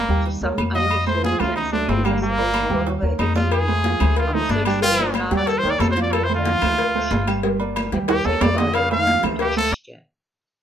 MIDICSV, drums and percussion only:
0, 0, Header, 1, 2, 480
1, 0, Start_track
1, 0, Key_signature, -1, "major"
1, 0, Tempo, 326442
1, 1340, Time_signature, 4, 2, 24, 8
1, 14328, End_track
2, 0, Start_track
2, 0, Title_t, "Drums"
2, 139, Note_on_c, 9, 63, 37
2, 286, Note_off_c, 9, 63, 0
2, 374, Note_on_c, 9, 68, 64
2, 377, Note_on_c, 9, 63, 38
2, 521, Note_off_c, 9, 68, 0
2, 524, Note_off_c, 9, 63, 0
2, 616, Note_on_c, 9, 63, 34
2, 763, Note_off_c, 9, 63, 0
2, 855, Note_on_c, 9, 68, 114
2, 858, Note_on_c, 9, 75, 68
2, 863, Note_on_c, 9, 63, 86
2, 1003, Note_off_c, 9, 68, 0
2, 1005, Note_off_c, 9, 75, 0
2, 1010, Note_off_c, 9, 63, 0
2, 1098, Note_on_c, 9, 63, 83
2, 1101, Note_on_c, 9, 68, 75
2, 1245, Note_off_c, 9, 63, 0
2, 1249, Note_off_c, 9, 68, 0
2, 1331, Note_on_c, 9, 68, 117
2, 1341, Note_on_c, 9, 75, 73
2, 1351, Note_on_c, 9, 63, 40
2, 1478, Note_off_c, 9, 68, 0
2, 1488, Note_off_c, 9, 75, 0
2, 1498, Note_off_c, 9, 63, 0
2, 1569, Note_on_c, 9, 68, 84
2, 1588, Note_on_c, 9, 63, 36
2, 1716, Note_off_c, 9, 68, 0
2, 1735, Note_off_c, 9, 63, 0
2, 1830, Note_on_c, 9, 63, 103
2, 1977, Note_off_c, 9, 63, 0
2, 2052, Note_on_c, 9, 68, 91
2, 2057, Note_on_c, 9, 75, 67
2, 2070, Note_on_c, 9, 63, 39
2, 2070, Note_on_c, 9, 64, 90
2, 2199, Note_off_c, 9, 68, 0
2, 2204, Note_off_c, 9, 75, 0
2, 2217, Note_off_c, 9, 63, 0
2, 2217, Note_off_c, 9, 64, 0
2, 2290, Note_on_c, 9, 68, 83
2, 2307, Note_on_c, 9, 63, 37
2, 2307, Note_on_c, 9, 64, 82
2, 2437, Note_off_c, 9, 68, 0
2, 2454, Note_off_c, 9, 63, 0
2, 2454, Note_off_c, 9, 64, 0
2, 2541, Note_on_c, 9, 63, 33
2, 2688, Note_off_c, 9, 63, 0
2, 2777, Note_on_c, 9, 63, 83
2, 2780, Note_on_c, 9, 66, 77
2, 2780, Note_on_c, 9, 68, 88
2, 2924, Note_off_c, 9, 63, 0
2, 2927, Note_off_c, 9, 66, 0
2, 2927, Note_off_c, 9, 68, 0
2, 3013, Note_on_c, 9, 63, 78
2, 3013, Note_on_c, 9, 68, 118
2, 3024, Note_on_c, 9, 75, 69
2, 3160, Note_off_c, 9, 63, 0
2, 3160, Note_off_c, 9, 68, 0
2, 3172, Note_off_c, 9, 75, 0
2, 3259, Note_on_c, 9, 63, 40
2, 3406, Note_off_c, 9, 63, 0
2, 3500, Note_on_c, 9, 68, 86
2, 3647, Note_off_c, 9, 68, 0
2, 3730, Note_on_c, 9, 63, 98
2, 3737, Note_on_c, 9, 68, 109
2, 3744, Note_on_c, 9, 75, 70
2, 3877, Note_off_c, 9, 63, 0
2, 3884, Note_off_c, 9, 68, 0
2, 3891, Note_off_c, 9, 75, 0
2, 3967, Note_on_c, 9, 63, 37
2, 4114, Note_off_c, 9, 63, 0
2, 4214, Note_on_c, 9, 63, 36
2, 4214, Note_on_c, 9, 65, 67
2, 4214, Note_on_c, 9, 68, 70
2, 4361, Note_off_c, 9, 63, 0
2, 4361, Note_off_c, 9, 65, 0
2, 4361, Note_off_c, 9, 68, 0
2, 4449, Note_on_c, 9, 63, 35
2, 4596, Note_off_c, 9, 63, 0
2, 4688, Note_on_c, 9, 63, 85
2, 4692, Note_on_c, 9, 66, 77
2, 4692, Note_on_c, 9, 68, 107
2, 4702, Note_on_c, 9, 75, 70
2, 4835, Note_off_c, 9, 63, 0
2, 4839, Note_off_c, 9, 66, 0
2, 4839, Note_off_c, 9, 68, 0
2, 4849, Note_off_c, 9, 75, 0
2, 4933, Note_on_c, 9, 63, 89
2, 4935, Note_on_c, 9, 66, 94
2, 4935, Note_on_c, 9, 68, 73
2, 5080, Note_off_c, 9, 63, 0
2, 5082, Note_off_c, 9, 66, 0
2, 5082, Note_off_c, 9, 68, 0
2, 5168, Note_on_c, 9, 56, 110
2, 5173, Note_on_c, 9, 68, 114
2, 5174, Note_on_c, 9, 63, 40
2, 5176, Note_on_c, 9, 75, 69
2, 5315, Note_off_c, 9, 56, 0
2, 5320, Note_off_c, 9, 68, 0
2, 5321, Note_off_c, 9, 63, 0
2, 5323, Note_off_c, 9, 75, 0
2, 5412, Note_on_c, 9, 68, 86
2, 5416, Note_on_c, 9, 63, 39
2, 5559, Note_off_c, 9, 68, 0
2, 5563, Note_off_c, 9, 63, 0
2, 5648, Note_on_c, 9, 63, 102
2, 5650, Note_on_c, 9, 56, 72
2, 5795, Note_off_c, 9, 63, 0
2, 5797, Note_off_c, 9, 56, 0
2, 5882, Note_on_c, 9, 63, 40
2, 5882, Note_on_c, 9, 64, 89
2, 5884, Note_on_c, 9, 75, 66
2, 5886, Note_on_c, 9, 56, 69
2, 5891, Note_on_c, 9, 68, 103
2, 6029, Note_off_c, 9, 63, 0
2, 6029, Note_off_c, 9, 64, 0
2, 6031, Note_off_c, 9, 75, 0
2, 6033, Note_off_c, 9, 56, 0
2, 6038, Note_off_c, 9, 68, 0
2, 6123, Note_on_c, 9, 56, 107
2, 6125, Note_on_c, 9, 63, 36
2, 6128, Note_on_c, 9, 68, 81
2, 6270, Note_off_c, 9, 56, 0
2, 6272, Note_off_c, 9, 63, 0
2, 6275, Note_off_c, 9, 68, 0
2, 6373, Note_on_c, 9, 63, 30
2, 6520, Note_off_c, 9, 63, 0
2, 6603, Note_on_c, 9, 68, 90
2, 6604, Note_on_c, 9, 63, 78
2, 6609, Note_on_c, 9, 56, 68
2, 6750, Note_off_c, 9, 68, 0
2, 6751, Note_off_c, 9, 63, 0
2, 6756, Note_off_c, 9, 56, 0
2, 6841, Note_on_c, 9, 68, 107
2, 6845, Note_on_c, 9, 75, 69
2, 6852, Note_on_c, 9, 56, 76
2, 6989, Note_off_c, 9, 68, 0
2, 6992, Note_off_c, 9, 75, 0
2, 6999, Note_off_c, 9, 56, 0
2, 7084, Note_on_c, 9, 63, 38
2, 7091, Note_on_c, 9, 56, 120
2, 7231, Note_off_c, 9, 63, 0
2, 7238, Note_off_c, 9, 56, 0
2, 7323, Note_on_c, 9, 63, 34
2, 7327, Note_on_c, 9, 68, 89
2, 7470, Note_off_c, 9, 63, 0
2, 7474, Note_off_c, 9, 68, 0
2, 7555, Note_on_c, 9, 63, 100
2, 7568, Note_on_c, 9, 56, 70
2, 7571, Note_on_c, 9, 68, 101
2, 7581, Note_on_c, 9, 75, 62
2, 7702, Note_off_c, 9, 63, 0
2, 7715, Note_off_c, 9, 56, 0
2, 7718, Note_off_c, 9, 68, 0
2, 7728, Note_off_c, 9, 75, 0
2, 7805, Note_on_c, 9, 63, 40
2, 7810, Note_on_c, 9, 56, 67
2, 7952, Note_off_c, 9, 63, 0
2, 7957, Note_off_c, 9, 56, 0
2, 8043, Note_on_c, 9, 63, 40
2, 8045, Note_on_c, 9, 56, 108
2, 8047, Note_on_c, 9, 68, 68
2, 8190, Note_off_c, 9, 63, 0
2, 8192, Note_off_c, 9, 56, 0
2, 8194, Note_off_c, 9, 68, 0
2, 8287, Note_on_c, 9, 63, 33
2, 8434, Note_off_c, 9, 63, 0
2, 8527, Note_on_c, 9, 63, 88
2, 8532, Note_on_c, 9, 66, 78
2, 8532, Note_on_c, 9, 68, 111
2, 8534, Note_on_c, 9, 56, 72
2, 8543, Note_on_c, 9, 75, 66
2, 8674, Note_off_c, 9, 63, 0
2, 8679, Note_off_c, 9, 66, 0
2, 8679, Note_off_c, 9, 68, 0
2, 8681, Note_off_c, 9, 56, 0
2, 8690, Note_off_c, 9, 75, 0
2, 8766, Note_on_c, 9, 63, 94
2, 8769, Note_on_c, 9, 68, 76
2, 8776, Note_on_c, 9, 56, 72
2, 8913, Note_off_c, 9, 63, 0
2, 8916, Note_off_c, 9, 68, 0
2, 8923, Note_off_c, 9, 56, 0
2, 9007, Note_on_c, 9, 63, 41
2, 9012, Note_on_c, 9, 56, 115
2, 9013, Note_on_c, 9, 68, 114
2, 9016, Note_on_c, 9, 75, 64
2, 9154, Note_off_c, 9, 63, 0
2, 9159, Note_off_c, 9, 56, 0
2, 9160, Note_off_c, 9, 68, 0
2, 9163, Note_off_c, 9, 75, 0
2, 9250, Note_on_c, 9, 63, 33
2, 9251, Note_on_c, 9, 68, 88
2, 9397, Note_off_c, 9, 63, 0
2, 9398, Note_off_c, 9, 68, 0
2, 9490, Note_on_c, 9, 63, 99
2, 9493, Note_on_c, 9, 56, 74
2, 9637, Note_off_c, 9, 63, 0
2, 9640, Note_off_c, 9, 56, 0
2, 9728, Note_on_c, 9, 56, 72
2, 9730, Note_on_c, 9, 68, 92
2, 9735, Note_on_c, 9, 63, 38
2, 9735, Note_on_c, 9, 64, 90
2, 9736, Note_on_c, 9, 75, 71
2, 9875, Note_off_c, 9, 56, 0
2, 9877, Note_off_c, 9, 68, 0
2, 9882, Note_off_c, 9, 63, 0
2, 9882, Note_off_c, 9, 64, 0
2, 9883, Note_off_c, 9, 75, 0
2, 9975, Note_on_c, 9, 56, 105
2, 9975, Note_on_c, 9, 68, 83
2, 9979, Note_on_c, 9, 63, 41
2, 10122, Note_off_c, 9, 56, 0
2, 10122, Note_off_c, 9, 68, 0
2, 10126, Note_off_c, 9, 63, 0
2, 10225, Note_on_c, 9, 63, 32
2, 10372, Note_off_c, 9, 63, 0
2, 10450, Note_on_c, 9, 56, 68
2, 10461, Note_on_c, 9, 66, 75
2, 10461, Note_on_c, 9, 68, 97
2, 10463, Note_on_c, 9, 63, 81
2, 10597, Note_off_c, 9, 56, 0
2, 10608, Note_off_c, 9, 66, 0
2, 10608, Note_off_c, 9, 68, 0
2, 10610, Note_off_c, 9, 63, 0
2, 10696, Note_on_c, 9, 68, 112
2, 10698, Note_on_c, 9, 56, 72
2, 10702, Note_on_c, 9, 75, 72
2, 10843, Note_off_c, 9, 68, 0
2, 10845, Note_off_c, 9, 56, 0
2, 10849, Note_off_c, 9, 75, 0
2, 10931, Note_on_c, 9, 56, 120
2, 11078, Note_off_c, 9, 56, 0
2, 11169, Note_on_c, 9, 68, 94
2, 11186, Note_on_c, 9, 63, 37
2, 11316, Note_off_c, 9, 68, 0
2, 11333, Note_off_c, 9, 63, 0
2, 11411, Note_on_c, 9, 68, 110
2, 11416, Note_on_c, 9, 56, 74
2, 11416, Note_on_c, 9, 75, 67
2, 11424, Note_on_c, 9, 63, 103
2, 11558, Note_off_c, 9, 68, 0
2, 11563, Note_off_c, 9, 56, 0
2, 11563, Note_off_c, 9, 75, 0
2, 11571, Note_off_c, 9, 63, 0
2, 11651, Note_on_c, 9, 56, 70
2, 11669, Note_on_c, 9, 63, 40
2, 11798, Note_off_c, 9, 56, 0
2, 11816, Note_off_c, 9, 63, 0
2, 11882, Note_on_c, 9, 56, 110
2, 11889, Note_on_c, 9, 65, 97
2, 11889, Note_on_c, 9, 68, 61
2, 12029, Note_off_c, 9, 56, 0
2, 12036, Note_off_c, 9, 65, 0
2, 12036, Note_off_c, 9, 68, 0
2, 12126, Note_on_c, 9, 66, 76
2, 12139, Note_on_c, 9, 63, 34
2, 12273, Note_off_c, 9, 66, 0
2, 12286, Note_off_c, 9, 63, 0
2, 12370, Note_on_c, 9, 66, 98
2, 12370, Note_on_c, 9, 68, 111
2, 12373, Note_on_c, 9, 56, 66
2, 12375, Note_on_c, 9, 75, 69
2, 12378, Note_on_c, 9, 63, 85
2, 12517, Note_off_c, 9, 66, 0
2, 12517, Note_off_c, 9, 68, 0
2, 12520, Note_off_c, 9, 56, 0
2, 12523, Note_off_c, 9, 75, 0
2, 12525, Note_off_c, 9, 63, 0
2, 12616, Note_on_c, 9, 66, 76
2, 12616, Note_on_c, 9, 68, 72
2, 12617, Note_on_c, 9, 63, 83
2, 12618, Note_on_c, 9, 56, 74
2, 12764, Note_off_c, 9, 63, 0
2, 12764, Note_off_c, 9, 66, 0
2, 12764, Note_off_c, 9, 68, 0
2, 12765, Note_off_c, 9, 56, 0
2, 12845, Note_on_c, 9, 56, 111
2, 12860, Note_on_c, 9, 75, 69
2, 12861, Note_on_c, 9, 68, 114
2, 12992, Note_off_c, 9, 56, 0
2, 13007, Note_off_c, 9, 75, 0
2, 13008, Note_off_c, 9, 68, 0
2, 13099, Note_on_c, 9, 63, 34
2, 13102, Note_on_c, 9, 68, 87
2, 13246, Note_off_c, 9, 63, 0
2, 13249, Note_off_c, 9, 68, 0
2, 13338, Note_on_c, 9, 63, 101
2, 13339, Note_on_c, 9, 56, 71
2, 13485, Note_off_c, 9, 63, 0
2, 13486, Note_off_c, 9, 56, 0
2, 13573, Note_on_c, 9, 56, 70
2, 13580, Note_on_c, 9, 68, 100
2, 13584, Note_on_c, 9, 63, 39
2, 13584, Note_on_c, 9, 64, 95
2, 13592, Note_on_c, 9, 75, 67
2, 13720, Note_off_c, 9, 56, 0
2, 13727, Note_off_c, 9, 68, 0
2, 13731, Note_off_c, 9, 63, 0
2, 13731, Note_off_c, 9, 64, 0
2, 13739, Note_off_c, 9, 75, 0
2, 13810, Note_on_c, 9, 56, 111
2, 13821, Note_on_c, 9, 68, 83
2, 13827, Note_on_c, 9, 63, 40
2, 13957, Note_off_c, 9, 56, 0
2, 13968, Note_off_c, 9, 68, 0
2, 13974, Note_off_c, 9, 63, 0
2, 14072, Note_on_c, 9, 63, 32
2, 14219, Note_off_c, 9, 63, 0
2, 14328, End_track
0, 0, End_of_file